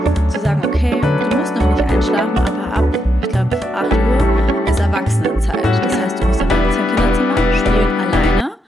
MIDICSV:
0, 0, Header, 1, 7, 480
1, 0, Start_track
1, 0, Key_signature, 2, "major"
1, 0, Tempo, 576923
1, 1572, Time_signature, 4, 2, 24, 8
1, 6994, End_track
2, 0, Start_track
2, 0, Title_t, "Tonewheel organ"
2, 0, Program_c, 0, 16
2, 523, Note_on_c, 0, 62, 79
2, 524, Note_on_c, 0, 66, 73
2, 527, Note_on_c, 0, 69, 67
2, 528, Note_on_c, 0, 73, 88
2, 636, Note_off_c, 0, 62, 0
2, 637, Note_off_c, 0, 66, 0
2, 638, Note_off_c, 0, 69, 0
2, 639, Note_off_c, 0, 73, 0
2, 762, Note_on_c, 0, 62, 78
2, 764, Note_on_c, 0, 66, 70
2, 767, Note_on_c, 0, 69, 69
2, 767, Note_on_c, 0, 73, 87
2, 876, Note_off_c, 0, 62, 0
2, 877, Note_off_c, 0, 66, 0
2, 878, Note_off_c, 0, 69, 0
2, 878, Note_off_c, 0, 73, 0
2, 1331, Note_on_c, 0, 62, 73
2, 1332, Note_on_c, 0, 66, 70
2, 1335, Note_on_c, 0, 69, 70
2, 1336, Note_on_c, 0, 73, 87
2, 1499, Note_off_c, 0, 62, 0
2, 1499, Note_off_c, 0, 66, 0
2, 1501, Note_off_c, 0, 69, 0
2, 1501, Note_off_c, 0, 73, 0
2, 1571, Note_on_c, 0, 62, 101
2, 1572, Note_on_c, 0, 66, 97
2, 1574, Note_on_c, 0, 69, 89
2, 1575, Note_on_c, 0, 71, 104
2, 1798, Note_off_c, 0, 62, 0
2, 1798, Note_off_c, 0, 66, 0
2, 1799, Note_off_c, 0, 69, 0
2, 1800, Note_off_c, 0, 71, 0
2, 2291, Note_on_c, 0, 62, 84
2, 2293, Note_on_c, 0, 66, 68
2, 2295, Note_on_c, 0, 69, 74
2, 2296, Note_on_c, 0, 71, 85
2, 2459, Note_off_c, 0, 62, 0
2, 2460, Note_off_c, 0, 66, 0
2, 2461, Note_off_c, 0, 69, 0
2, 2461, Note_off_c, 0, 71, 0
2, 3164, Note_on_c, 0, 62, 73
2, 3165, Note_on_c, 0, 66, 66
2, 3167, Note_on_c, 0, 69, 66
2, 3168, Note_on_c, 0, 71, 79
2, 3276, Note_off_c, 0, 62, 0
2, 3277, Note_off_c, 0, 66, 0
2, 3278, Note_off_c, 0, 69, 0
2, 3279, Note_off_c, 0, 71, 0
2, 3491, Note_on_c, 0, 64, 107
2, 3492, Note_on_c, 0, 67, 88
2, 3494, Note_on_c, 0, 69, 86
2, 3496, Note_on_c, 0, 73, 110
2, 3659, Note_off_c, 0, 64, 0
2, 3659, Note_off_c, 0, 67, 0
2, 3660, Note_off_c, 0, 69, 0
2, 3661, Note_off_c, 0, 73, 0
2, 3730, Note_on_c, 0, 64, 86
2, 3731, Note_on_c, 0, 67, 71
2, 3733, Note_on_c, 0, 69, 72
2, 3734, Note_on_c, 0, 73, 87
2, 3899, Note_off_c, 0, 64, 0
2, 3899, Note_off_c, 0, 67, 0
2, 3900, Note_off_c, 0, 69, 0
2, 3900, Note_off_c, 0, 73, 0
2, 4364, Note_on_c, 0, 64, 80
2, 4366, Note_on_c, 0, 67, 74
2, 4368, Note_on_c, 0, 69, 72
2, 4369, Note_on_c, 0, 73, 86
2, 4477, Note_off_c, 0, 64, 0
2, 4478, Note_off_c, 0, 67, 0
2, 4479, Note_off_c, 0, 69, 0
2, 4479, Note_off_c, 0, 73, 0
2, 4603, Note_on_c, 0, 64, 74
2, 4605, Note_on_c, 0, 67, 74
2, 4607, Note_on_c, 0, 69, 74
2, 4608, Note_on_c, 0, 73, 88
2, 4716, Note_off_c, 0, 64, 0
2, 4717, Note_off_c, 0, 67, 0
2, 4718, Note_off_c, 0, 69, 0
2, 4719, Note_off_c, 0, 73, 0
2, 5169, Note_on_c, 0, 64, 77
2, 5170, Note_on_c, 0, 67, 69
2, 5172, Note_on_c, 0, 69, 71
2, 5175, Note_on_c, 0, 73, 81
2, 5338, Note_off_c, 0, 64, 0
2, 5338, Note_off_c, 0, 67, 0
2, 5339, Note_off_c, 0, 69, 0
2, 5341, Note_off_c, 0, 73, 0
2, 5408, Note_on_c, 0, 64, 111
2, 5410, Note_on_c, 0, 67, 109
2, 5411, Note_on_c, 0, 71, 100
2, 5414, Note_on_c, 0, 74, 104
2, 5585, Note_off_c, 0, 64, 0
2, 5585, Note_off_c, 0, 67, 0
2, 5586, Note_off_c, 0, 71, 0
2, 5588, Note_off_c, 0, 74, 0
2, 5800, Note_on_c, 0, 64, 109
2, 5803, Note_on_c, 0, 67, 94
2, 5804, Note_on_c, 0, 71, 96
2, 5805, Note_on_c, 0, 74, 102
2, 5955, Note_off_c, 0, 64, 0
2, 5956, Note_off_c, 0, 67, 0
2, 5956, Note_off_c, 0, 71, 0
2, 5957, Note_off_c, 0, 74, 0
2, 6126, Note_on_c, 0, 64, 103
2, 6129, Note_on_c, 0, 67, 101
2, 6130, Note_on_c, 0, 71, 105
2, 6132, Note_on_c, 0, 74, 104
2, 6303, Note_off_c, 0, 64, 0
2, 6305, Note_off_c, 0, 67, 0
2, 6305, Note_off_c, 0, 71, 0
2, 6307, Note_off_c, 0, 74, 0
2, 6368, Note_on_c, 0, 64, 100
2, 6369, Note_on_c, 0, 67, 95
2, 6371, Note_on_c, 0, 71, 105
2, 6373, Note_on_c, 0, 74, 104
2, 6544, Note_off_c, 0, 64, 0
2, 6545, Note_off_c, 0, 67, 0
2, 6546, Note_off_c, 0, 71, 0
2, 6547, Note_off_c, 0, 74, 0
2, 6760, Note_on_c, 0, 64, 101
2, 6762, Note_on_c, 0, 67, 105
2, 6764, Note_on_c, 0, 71, 97
2, 6766, Note_on_c, 0, 74, 97
2, 6837, Note_off_c, 0, 64, 0
2, 6837, Note_off_c, 0, 67, 0
2, 6838, Note_off_c, 0, 71, 0
2, 6840, Note_off_c, 0, 74, 0
2, 6848, Note_on_c, 0, 64, 101
2, 6850, Note_on_c, 0, 67, 107
2, 6851, Note_on_c, 0, 71, 97
2, 6853, Note_on_c, 0, 74, 105
2, 6994, Note_off_c, 0, 64, 0
2, 6994, Note_off_c, 0, 67, 0
2, 6994, Note_off_c, 0, 71, 0
2, 6994, Note_off_c, 0, 74, 0
2, 6994, End_track
3, 0, Start_track
3, 0, Title_t, "Grand piano"
3, 0, Program_c, 1, 0
3, 0, Control_c, 1, 64, 127
3, 0, Note_on_c, 1, 54, 91
3, 0, Note_on_c, 1, 57, 81
3, 0, Note_on_c, 1, 61, 81
3, 0, Note_on_c, 1, 62, 79
3, 0, Note_on_c, 1, 69, 92
3, 539, Note_off_c, 1, 54, 0
3, 541, Note_off_c, 1, 57, 0
3, 542, Note_off_c, 1, 61, 0
3, 543, Note_off_c, 1, 62, 0
3, 544, Note_off_c, 1, 69, 0
3, 851, Note_on_c, 1, 54, 90
3, 853, Note_on_c, 1, 57, 84
3, 855, Note_on_c, 1, 61, 81
3, 858, Note_on_c, 1, 62, 83
3, 861, Note_on_c, 1, 71, 98
3, 1095, Note_on_c, 1, 74, 71
3, 1097, Note_off_c, 1, 71, 0
3, 1101, Note_on_c, 1, 66, 63
3, 1322, Note_off_c, 1, 74, 0
3, 1325, Note_off_c, 1, 66, 0
3, 1336, Note_on_c, 1, 78, 79
3, 1341, Note_on_c, 1, 69, 63
3, 1479, Note_off_c, 1, 78, 0
3, 1482, Note_off_c, 1, 69, 0
3, 1487, Note_on_c, 1, 74, 65
3, 1493, Note_on_c, 1, 66, 60
3, 1518, Note_off_c, 1, 54, 0
3, 1519, Note_off_c, 1, 57, 0
3, 1520, Note_off_c, 1, 61, 0
3, 1522, Note_off_c, 1, 62, 0
3, 1569, Note_on_c, 1, 54, 85
3, 1573, Note_on_c, 1, 57, 84
3, 1575, Note_on_c, 1, 59, 85
3, 1577, Note_on_c, 1, 62, 82
3, 1581, Note_on_c, 1, 68, 81
3, 1584, Control_c, 1, 64, 0
3, 1634, Note_on_c, 1, 69, 90
3, 1646, Note_off_c, 1, 68, 0
3, 1711, Control_c, 1, 64, 127
3, 1714, Note_off_c, 1, 74, 0
3, 1717, Note_off_c, 1, 66, 0
3, 2459, Note_off_c, 1, 54, 0
3, 2461, Note_off_c, 1, 57, 0
3, 2462, Note_off_c, 1, 59, 0
3, 2463, Note_off_c, 1, 62, 0
3, 2492, Note_off_c, 1, 69, 0
3, 2924, Note_on_c, 1, 76, 71
3, 3008, Note_off_c, 1, 76, 0
3, 3012, Note_on_c, 1, 74, 75
3, 3016, Note_on_c, 1, 66, 67
3, 3158, Note_off_c, 1, 74, 0
3, 3160, Note_off_c, 1, 66, 0
3, 3168, Note_on_c, 1, 71, 67
3, 3173, Note_on_c, 1, 62, 56
3, 3251, Note_on_c, 1, 55, 96
3, 3253, Note_on_c, 1, 57, 84
3, 3255, Note_on_c, 1, 61, 88
3, 3258, Note_on_c, 1, 64, 81
3, 3260, Note_on_c, 1, 69, 97
3, 3263, Control_c, 1, 64, 0
3, 3395, Note_off_c, 1, 71, 0
3, 3398, Note_off_c, 1, 62, 0
3, 3398, Control_c, 1, 64, 127
3, 4140, Note_off_c, 1, 55, 0
3, 4141, Note_off_c, 1, 57, 0
3, 4142, Note_off_c, 1, 61, 0
3, 4144, Note_off_c, 1, 64, 0
3, 4145, Note_off_c, 1, 69, 0
3, 4688, Note_on_c, 1, 55, 89
3, 4689, Note_on_c, 1, 57, 89
3, 4692, Note_on_c, 1, 61, 89
3, 4695, Note_on_c, 1, 64, 81
3, 4697, Note_on_c, 1, 66, 108
3, 5357, Note_off_c, 1, 55, 0
3, 5357, Note_off_c, 1, 57, 0
3, 5359, Note_off_c, 1, 61, 0
3, 5360, Note_off_c, 1, 64, 0
3, 5361, Note_off_c, 1, 66, 0
3, 5407, Note_on_c, 1, 55, 105
3, 5410, Note_on_c, 1, 59, 106
3, 5412, Note_on_c, 1, 62, 107
3, 5415, Note_on_c, 1, 64, 112
3, 5418, Note_on_c, 1, 71, 107
3, 5425, Control_c, 1, 64, 0
3, 5555, Control_c, 1, 64, 127
3, 5584, Note_off_c, 1, 55, 0
3, 5586, Note_off_c, 1, 59, 0
3, 5587, Note_off_c, 1, 62, 0
3, 5588, Note_off_c, 1, 64, 0
3, 5590, Note_off_c, 1, 71, 0
3, 5799, Note_on_c, 1, 55, 112
3, 5802, Note_on_c, 1, 59, 101
3, 5804, Note_on_c, 1, 62, 108
3, 5807, Note_on_c, 1, 64, 108
3, 5810, Note_on_c, 1, 71, 96
3, 5954, Note_off_c, 1, 55, 0
3, 5955, Note_off_c, 1, 59, 0
3, 5957, Note_off_c, 1, 62, 0
3, 5959, Note_off_c, 1, 64, 0
3, 5960, Note_off_c, 1, 71, 0
3, 6129, Note_on_c, 1, 55, 112
3, 6130, Note_on_c, 1, 59, 109
3, 6133, Note_on_c, 1, 62, 102
3, 6136, Note_on_c, 1, 64, 107
3, 6305, Note_off_c, 1, 55, 0
3, 6306, Note_off_c, 1, 59, 0
3, 6307, Note_off_c, 1, 62, 0
3, 6309, Note_off_c, 1, 64, 0
3, 6366, Note_on_c, 1, 55, 102
3, 6368, Note_on_c, 1, 59, 109
3, 6371, Note_on_c, 1, 62, 105
3, 6374, Note_on_c, 1, 64, 103
3, 6543, Note_off_c, 1, 55, 0
3, 6545, Note_off_c, 1, 59, 0
3, 6546, Note_off_c, 1, 62, 0
3, 6548, Note_off_c, 1, 64, 0
3, 6763, Note_on_c, 1, 55, 110
3, 6766, Note_on_c, 1, 59, 108
3, 6769, Note_on_c, 1, 62, 104
3, 6771, Note_on_c, 1, 64, 107
3, 6838, Note_off_c, 1, 55, 0
3, 6840, Note_off_c, 1, 59, 0
3, 6841, Note_off_c, 1, 62, 0
3, 6843, Note_off_c, 1, 64, 0
3, 6850, Note_on_c, 1, 55, 106
3, 6853, Note_on_c, 1, 59, 106
3, 6856, Note_on_c, 1, 62, 109
3, 6858, Note_on_c, 1, 64, 112
3, 6994, Note_off_c, 1, 55, 0
3, 6994, Note_off_c, 1, 59, 0
3, 6994, Note_off_c, 1, 62, 0
3, 6994, Note_off_c, 1, 64, 0
3, 6994, End_track
4, 0, Start_track
4, 0, Title_t, "Clean electric guitar"
4, 0, Program_c, 2, 27
4, 46, Note_on_c, 2, 62, 82
4, 99, Note_off_c, 2, 62, 0
4, 287, Note_on_c, 2, 61, 76
4, 339, Note_off_c, 2, 61, 0
4, 526, Note_on_c, 2, 59, 87
4, 579, Note_off_c, 2, 59, 0
4, 766, Note_on_c, 2, 57, 84
4, 819, Note_off_c, 2, 57, 0
4, 1005, Note_on_c, 2, 59, 71
4, 1058, Note_off_c, 2, 59, 0
4, 1093, Note_on_c, 2, 61, 88
4, 1185, Note_off_c, 2, 61, 0
4, 1486, Note_on_c, 2, 62, 75
4, 1538, Note_off_c, 2, 62, 0
4, 1812, Note_on_c, 2, 64, 78
4, 1904, Note_off_c, 2, 64, 0
4, 1966, Note_on_c, 2, 66, 90
4, 2018, Note_off_c, 2, 66, 0
4, 2053, Note_on_c, 2, 62, 88
4, 2145, Note_off_c, 2, 62, 0
4, 2446, Note_on_c, 2, 59, 77
4, 2499, Note_off_c, 2, 59, 0
4, 2688, Note_on_c, 2, 57, 85
4, 2740, Note_off_c, 2, 57, 0
4, 2928, Note_on_c, 2, 59, 79
4, 2980, Note_off_c, 2, 59, 0
4, 3254, Note_on_c, 2, 57, 74
4, 3346, Note_off_c, 2, 57, 0
4, 3732, Note_on_c, 2, 61, 91
4, 3825, Note_off_c, 2, 61, 0
4, 3885, Note_on_c, 2, 64, 87
4, 3938, Note_off_c, 2, 64, 0
4, 4125, Note_on_c, 2, 61, 78
4, 4178, Note_off_c, 2, 61, 0
4, 4364, Note_on_c, 2, 59, 86
4, 4417, Note_off_c, 2, 59, 0
4, 4606, Note_on_c, 2, 57, 79
4, 4658, Note_off_c, 2, 57, 0
4, 4846, Note_on_c, 2, 59, 74
4, 4898, Note_off_c, 2, 59, 0
4, 4933, Note_on_c, 2, 61, 82
4, 5025, Note_off_c, 2, 61, 0
4, 5326, Note_on_c, 2, 61, 78
4, 5378, Note_off_c, 2, 61, 0
4, 6994, End_track
5, 0, Start_track
5, 0, Title_t, "Analog synth bass"
5, 0, Program_c, 3, 38
5, 49, Note_on_c, 3, 40, 87
5, 115, Note_off_c, 3, 40, 0
5, 137, Note_on_c, 3, 38, 92
5, 252, Note_off_c, 3, 38, 0
5, 377, Note_on_c, 3, 50, 96
5, 492, Note_off_c, 3, 50, 0
5, 617, Note_on_c, 3, 38, 101
5, 733, Note_off_c, 3, 38, 0
5, 855, Note_on_c, 3, 50, 93
5, 971, Note_off_c, 3, 50, 0
5, 1336, Note_on_c, 3, 38, 99
5, 1452, Note_off_c, 3, 38, 0
5, 1492, Note_on_c, 3, 34, 90
5, 1556, Note_off_c, 3, 34, 0
5, 1574, Note_on_c, 3, 35, 97
5, 1691, Note_off_c, 3, 35, 0
5, 1969, Note_on_c, 3, 35, 97
5, 2034, Note_off_c, 3, 35, 0
5, 2211, Note_on_c, 3, 38, 52
5, 2244, Note_off_c, 3, 38, 0
5, 2297, Note_on_c, 3, 38, 89
5, 2412, Note_off_c, 3, 38, 0
5, 2538, Note_on_c, 3, 35, 105
5, 2653, Note_off_c, 3, 35, 0
5, 2775, Note_on_c, 3, 47, 88
5, 2891, Note_off_c, 3, 47, 0
5, 3255, Note_on_c, 3, 33, 104
5, 3740, Note_off_c, 3, 33, 0
5, 3889, Note_on_c, 3, 37, 89
5, 3954, Note_off_c, 3, 37, 0
5, 3975, Note_on_c, 3, 40, 89
5, 4091, Note_off_c, 3, 40, 0
5, 4215, Note_on_c, 3, 45, 95
5, 4331, Note_off_c, 3, 45, 0
5, 4454, Note_on_c, 3, 33, 104
5, 4571, Note_off_c, 3, 33, 0
5, 4694, Note_on_c, 3, 45, 101
5, 4811, Note_off_c, 3, 45, 0
5, 5173, Note_on_c, 3, 33, 102
5, 5290, Note_off_c, 3, 33, 0
5, 5326, Note_on_c, 3, 27, 89
5, 5393, Note_off_c, 3, 27, 0
5, 5412, Note_on_c, 3, 28, 99
5, 5587, Note_off_c, 3, 28, 0
5, 5805, Note_on_c, 3, 28, 95
5, 5957, Note_off_c, 3, 28, 0
5, 6133, Note_on_c, 3, 28, 104
5, 6307, Note_off_c, 3, 28, 0
5, 6373, Note_on_c, 3, 28, 114
5, 6547, Note_off_c, 3, 28, 0
5, 6766, Note_on_c, 3, 28, 108
5, 6840, Note_off_c, 3, 28, 0
5, 6853, Note_on_c, 3, 28, 107
5, 6994, Note_off_c, 3, 28, 0
5, 6994, End_track
6, 0, Start_track
6, 0, Title_t, "Cajon"
6, 48, Note_on_c, 9, 36, 103
6, 132, Note_off_c, 9, 36, 0
6, 133, Note_on_c, 9, 38, 113
6, 216, Note_off_c, 9, 38, 0
6, 375, Note_on_c, 9, 36, 96
6, 458, Note_off_c, 9, 36, 0
6, 527, Note_on_c, 9, 38, 69
6, 611, Note_off_c, 9, 38, 0
6, 614, Note_on_c, 9, 38, 41
6, 697, Note_off_c, 9, 38, 0
6, 854, Note_on_c, 9, 36, 98
6, 937, Note_off_c, 9, 36, 0
6, 1005, Note_on_c, 9, 38, 36
6, 1088, Note_off_c, 9, 38, 0
6, 1092, Note_on_c, 9, 38, 96
6, 1175, Note_off_c, 9, 38, 0
6, 1332, Note_on_c, 9, 38, 64
6, 1334, Note_on_c, 9, 36, 96
6, 1415, Note_off_c, 9, 38, 0
6, 1418, Note_off_c, 9, 36, 0
6, 1487, Note_on_c, 9, 38, 30
6, 1570, Note_off_c, 9, 38, 0
6, 1573, Note_on_c, 9, 36, 127
6, 1656, Note_off_c, 9, 36, 0
6, 1814, Note_on_c, 9, 38, 43
6, 1897, Note_off_c, 9, 38, 0
6, 1968, Note_on_c, 9, 36, 107
6, 2051, Note_off_c, 9, 36, 0
6, 2052, Note_on_c, 9, 38, 117
6, 2135, Note_off_c, 9, 38, 0
6, 2295, Note_on_c, 9, 36, 93
6, 2378, Note_off_c, 9, 36, 0
6, 2447, Note_on_c, 9, 38, 71
6, 2530, Note_off_c, 9, 38, 0
6, 2533, Note_on_c, 9, 38, 39
6, 2616, Note_off_c, 9, 38, 0
6, 2773, Note_on_c, 9, 36, 99
6, 2857, Note_off_c, 9, 36, 0
6, 2924, Note_on_c, 9, 36, 95
6, 3007, Note_off_c, 9, 36, 0
6, 3009, Note_on_c, 9, 38, 99
6, 3092, Note_off_c, 9, 38, 0
6, 3251, Note_on_c, 9, 38, 66
6, 3335, Note_off_c, 9, 38, 0
6, 3405, Note_on_c, 9, 38, 31
6, 3488, Note_off_c, 9, 38, 0
6, 3492, Note_on_c, 9, 36, 123
6, 3575, Note_off_c, 9, 36, 0
6, 3733, Note_on_c, 9, 38, 48
6, 3817, Note_off_c, 9, 38, 0
6, 3887, Note_on_c, 9, 36, 101
6, 3970, Note_off_c, 9, 36, 0
6, 3971, Note_on_c, 9, 38, 118
6, 4054, Note_off_c, 9, 38, 0
6, 4213, Note_on_c, 9, 36, 89
6, 4296, Note_off_c, 9, 36, 0
6, 4365, Note_on_c, 9, 38, 70
6, 4448, Note_off_c, 9, 38, 0
6, 4451, Note_on_c, 9, 38, 38
6, 4534, Note_off_c, 9, 38, 0
6, 4692, Note_on_c, 9, 36, 99
6, 4775, Note_off_c, 9, 36, 0
6, 4843, Note_on_c, 9, 38, 34
6, 4926, Note_off_c, 9, 38, 0
6, 4928, Note_on_c, 9, 38, 103
6, 5011, Note_off_c, 9, 38, 0
6, 5170, Note_on_c, 9, 38, 69
6, 5172, Note_on_c, 9, 36, 91
6, 5253, Note_off_c, 9, 38, 0
6, 5255, Note_off_c, 9, 36, 0
6, 5323, Note_on_c, 9, 38, 29
6, 5407, Note_off_c, 9, 38, 0
6, 5408, Note_on_c, 9, 38, 116
6, 5410, Note_on_c, 9, 36, 112
6, 5491, Note_off_c, 9, 38, 0
6, 5494, Note_off_c, 9, 36, 0
6, 5802, Note_on_c, 9, 38, 108
6, 5804, Note_on_c, 9, 36, 110
6, 5885, Note_off_c, 9, 38, 0
6, 5887, Note_off_c, 9, 36, 0
6, 6131, Note_on_c, 9, 36, 108
6, 6131, Note_on_c, 9, 38, 111
6, 6214, Note_off_c, 9, 36, 0
6, 6214, Note_off_c, 9, 38, 0
6, 6371, Note_on_c, 9, 36, 109
6, 6371, Note_on_c, 9, 38, 112
6, 6454, Note_off_c, 9, 38, 0
6, 6455, Note_off_c, 9, 36, 0
6, 6764, Note_on_c, 9, 38, 108
6, 6765, Note_on_c, 9, 36, 117
6, 6848, Note_off_c, 9, 36, 0
6, 6848, Note_off_c, 9, 38, 0
6, 6852, Note_on_c, 9, 36, 108
6, 6852, Note_on_c, 9, 38, 107
6, 6935, Note_off_c, 9, 36, 0
6, 6935, Note_off_c, 9, 38, 0
6, 6994, End_track
7, 0, Start_track
7, 0, Title_t, "Muted clean electric guitar strokes"
7, 374, Note_on_c, 9, 29, 51
7, 457, Note_off_c, 9, 29, 0
7, 852, Note_on_c, 9, 29, 45
7, 935, Note_off_c, 9, 29, 0
7, 1332, Note_on_c, 9, 29, 50
7, 1415, Note_off_c, 9, 29, 0
7, 1726, Note_on_c, 9, 29, 46
7, 1809, Note_off_c, 9, 29, 0
7, 2294, Note_on_c, 9, 29, 51
7, 2377, Note_off_c, 9, 29, 0
7, 2774, Note_on_c, 9, 29, 48
7, 2858, Note_off_c, 9, 29, 0
7, 3646, Note_on_c, 9, 29, 46
7, 3729, Note_off_c, 9, 29, 0
7, 4212, Note_on_c, 9, 29, 51
7, 4295, Note_off_c, 9, 29, 0
7, 4693, Note_on_c, 9, 29, 45
7, 4776, Note_off_c, 9, 29, 0
7, 5173, Note_on_c, 9, 29, 50
7, 5256, Note_off_c, 9, 29, 0
7, 6994, End_track
0, 0, End_of_file